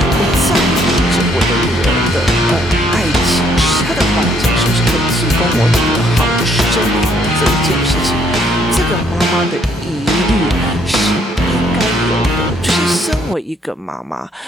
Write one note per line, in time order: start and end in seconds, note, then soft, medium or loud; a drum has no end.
0.00 0.11 F2 medium
0.00 0.14 C3 medium
0.00 0.16 F3 loud
0.00 0.73 F5 loud
0.00 kick loud
0.12 0.30 F1 loud
0.12 0.37 F2 medium
0.12 0.35 C3 medium
0.12 kick loud
0.12 open hi-hat medium
0.12 shaker medium
0.17 0.33 F3 medium
0.33 0.52 F1 medium
0.33 0.58 C3 medium
0.33 0.59 F3 medium
0.33 kick medium
0.33 shaker loud
0.38 0.55 F2 medium
0.45 shaker soft
0.55 0.74 F1 loud
0.55 0.98 F2 medium
0.55 0.81 C3 medium
0.55 snare loud
0.55 open hi-hat medium
0.55 shaker medium
0.60 0.77 F3 medium
0.76 0.96 F1 medium
0.76 0.98 F3 medium
0.76 snare medium
0.76 shaker loud
0.82 1.00 C3 medium
0.88 snare medium
0.98 1.19 F1 medium
0.98 1.20 F2 loud
0.98 kick loud
0.98 ride loud
1.20 1.41 F1 medium
1.20 1.38 F2 medium
1.20 ride medium
1.41 1.62 A#1 loud
1.41 1.63 A#2 medium
1.41 kick loud
1.41 snare loud
1.41 ride loud
1.63 1.84 F1 medium
1.63 1.81 F2 medium
1.63 ride medium
1.84 2.05 B1 loud
1.84 2.07 B2 loud
1.84 kick loud
1.84 ride loud
2.06 2.27 F1 medium
2.06 2.24 F2 medium
2.06 ride medium
2.28 2.48 A#1 loud
2.28 2.49 A#2 loud
2.28 kick loud
2.28 snare loud
2.28 ride loud
2.49 2.71 F1 medium
2.49 2.68 F2 medium
2.49 ride medium
2.71 2.92 F2 medium
2.71 2.93 F3 loud
2.71 kick loud
2.71 ride medium
2.93 3.14 F1 medium
2.93 3.11 F2 medium
2.93 ride medium
3.14 3.55 F1 loud
3.14 3.58 F2 loud
3.14 kick loud
3.14 snare loud
3.14 ride loud
3.37 ride medium
3.58 3.78 D#2 loud
3.58 3.80 D#3 loud
3.58 kick loud
3.58 ride loud
3.79 4.00 F1 medium
3.79 3.97 F2 medium
3.79 ride medium
4.00 4.21 G#1 loud
4.00 4.23 G#2 loud
4.00 kick loud
4.00 snare loud
4.00 ride loud
4.23 4.44 F1 medium
4.23 4.41 F2 medium
4.23 ride medium
4.44 4.64 A#1 loud
4.44 4.66 A#2 loud
4.44 kick loud
4.44 ride loud
4.44 shaker loud
4.66 4.86 A#1 medium
4.66 4.84 A#2 medium
4.66 ride medium
4.66 shaker medium
4.87 5.08 D#2 loud
4.87 5.09 D#3 loud
4.87 kick loud
4.87 snare loud
4.87 ride loud
4.87 shaker loud
5.09 5.29 A#1 medium
5.09 5.28 A#2 medium
5.09 ride medium
5.09 shaker loud
5.30 5.51 E2 loud
5.30 5.53 E3 loud
5.30 kick loud
5.30 ride loud
5.30 shaker loud
5.51 5.72 A#1 medium
5.51 5.71 A#2 medium
5.51 ride medium
5.51 shaker medium
5.74 5.94 D#2 loud
5.74 5.96 D#3 loud
5.74 kick loud
5.74 snare loud
5.74 ride loud
5.74 shaker loud
5.85 shaker soft
5.95 6.16 A#1 medium
5.95 6.14 A#2 medium
5.95 ride medium
6.17 6.38 A#2 medium
6.17 6.39 A#3 loud
6.17 kick loud
6.17 ride loud
6.17 shaker loud
6.38 6.60 A#1 medium
6.38 6.57 A#2 medium
6.38 ride medium
6.38 shaker medium
6.51 shaker soft
6.59 6.81 A#1 loud
6.59 6.83 A#2 loud
6.59 kick loud
6.59 snare loud
6.59 ride medium
6.59 shaker loud
6.73 shaker soft
6.82 7.23 G#1 medium
6.82 7.26 G#2 loud
6.82 ride medium
6.82 shaker medium
6.95 shaker soft
7.03 kick loud
7.03 ride loud
7.03 shaker loud
7.24 7.67 D#2 medium
7.24 7.69 D#3 loud
7.24 ride medium
7.38 shaker soft
7.46 kick loud
7.46 snare loud
7.46 ride loud
7.46 shaker medium
7.68 7.89 C#2 loud
7.68 7.91 C#3 loud
7.68 ride medium
7.68 shaker medium
7.81 shaker soft
7.89 8.31 F1 medium
7.89 8.35 F2 loud
7.89 kick loud
7.89 open hi-hat medium
8.34 8.75 A#1 loud
8.34 8.78 A#2 loud
8.34 snare loud
8.34 open hi-hat medium
8.77 8.98 D#2 medium
8.77 8.99 D#3 medium
8.77 kick loud
8.77 open hi-hat medium
8.99 9.20 F1 medium
8.99 9.17 F2 medium
9.20 9.41 F2 loud
9.20 9.43 F3 loud
9.20 snare loud
9.20 open hi-hat medium
9.64 kick loud
9.64 open hi-hat medium
10.07 10.49 G#1 loud
10.07 10.51 G#2 loud
10.07 snare loud
10.07 open hi-hat medium
10.29 kick medium
10.50 10.72 F1 loud
10.50 10.72 F2 medium
10.50 kick loud
10.50 open hi-hat medium
10.73 10.94 F1 medium
10.73 10.91 F2 medium
10.94 11.16 G#1 loud
10.94 11.16 G#2 loud
10.94 snare loud
10.94 open hi-hat medium
11.17 muted distorted electric guitar stroke medium
11.17 muted fingered electric bass stroke soft
11.37 11.79 F1 medium
11.37 11.82 F2 loud
11.37 kick loud
11.37 open hi-hat medium
11.80 12.24 A#1 loud
11.80 12.26 A#2 loud
11.80 snare loud
11.80 open hi-hat medium
12.24 12.46 D#2 medium
12.24 12.47 D#3 medium
12.24 kick loud
12.24 open hi-hat medium
12.48 12.69 F1 medium
12.48 12.66 F2 medium
12.68 12.91 F2 loud
12.68 12.91 F3 loud
12.68 snare loud
12.68 open hi-hat medium
13.12 kick loud
13.12 open hi-hat medium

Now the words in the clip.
我在意着我的女儿的呃爱情，她的环境是不是可以提供我女儿好的生活这一件事情，这个妈妈的疑虑是。应该有的，就是身为一个妈妈，